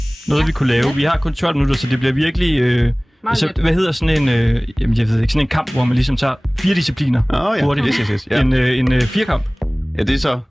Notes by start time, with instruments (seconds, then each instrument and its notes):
0.39 kick
0.83 snare, clap
1.14 kick
1.60 kick
1.74 snare, clap
2.35 kick
2.81 kick
3.56 kick
4.02 kick
4.16 snare, clap
4.46 kick
4.77 kick
5.23 kick
5.68 snare, clap
5.98 kick
6.45 kick
6.59 snare, clap
7.19 kick
8.41 kick
8.87 kick, cross-stick
9.01 snare, clap
9.31 kick
9.62 fm bass D#2, kick
10.08 fm bass C#2, kick